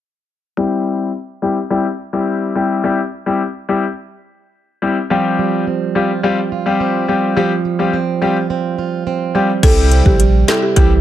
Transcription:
0.57 G3 C4 E4 G4
1.42 G3 C4 E4 G4
1.70 G3 C4 E4 G4
2.13 G3 C4 E4 G4
2.55 G3 C4 E4 G4
2.84 G3 C4 E4 G4
3.26 G3 C4 E4 G4
3.69 G3 C4 E4 G4
4.82 G3 C4 E4 G4
5.10 F3 G3 C4 F4 G4
5.39 G3
5.67 C4
5.95 G3 C4 F4 G4
6.23 G3 C4 F4 G4
6.52 F4
6.66 G3 C4 F4 G4
6.80 C4
7.08 G3 C4 F4 G4
7.37 F3 G3 C4 F4 G4
7.65 G3
7.79 G3 C4 F4 G4
7.93 C4
8.22 G3 C4 F4 G4
8.50 C4
8.78 F4
9.07 C4
9.35 G3 C4 F4 G4
9.63 C2 C3 G3 C4 E4 G4 A4, kick, closed hi-hat, crash
9.91 C4, closed hi-hat
10.06 A#1 G4, kick
10.20 G3, closed hi-hat
10.48 G3 C4 E4 G4 A4, snare, clap, closed hi-hat
10.62 G4
10.76 C2 E3 G3 C4 E4 G4, kick, closed hi-hat

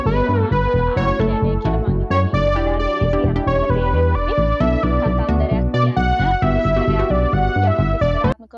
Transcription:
Already playing: B3 F#4 G4
0.06 G1 B4
0.29 G2
0.51 G1 B4
0.74 E1
0.97 F#1 A3 E4 F#4 C#5
1.19 F#1 A3 E4 A4
1.42 F#1
1.65 A1 A3 E4 F#4
1.87 F#1
2.10 F#2 C#5
2.33 F#1 D5
2.56 E1 D4 E4 G4
2.79 D5
3.01 E1
3.13 D4 E4 G4
3.24 E1
3.36 D4 E4 G4
3.47 E1 C#5
3.70 E1 B4
3.92 E2
4.15 E1 D5
4.38 A1
4.60 B1 B3 D4 A4 E5
4.83 B1 B3 D4 E4 D5
5.06 B1
5.29 D2 B3 D4 F#4
5.51 B1
5.74 B2 D5
5.96 B1 F#5
6.19 F#1
6.42 G1 B3 F#4 G4 E5
6.65 G1
6.76 B3 F#4 G4
6.88 G1
6.99 B3 F#4 G4
7.10 B1 D5
7.33 G1 F#5
7.56 G2
7.67 E5
7.79 G1
8.01 E1 D5
8.24 F#1 A3 E4 F#4 C#5

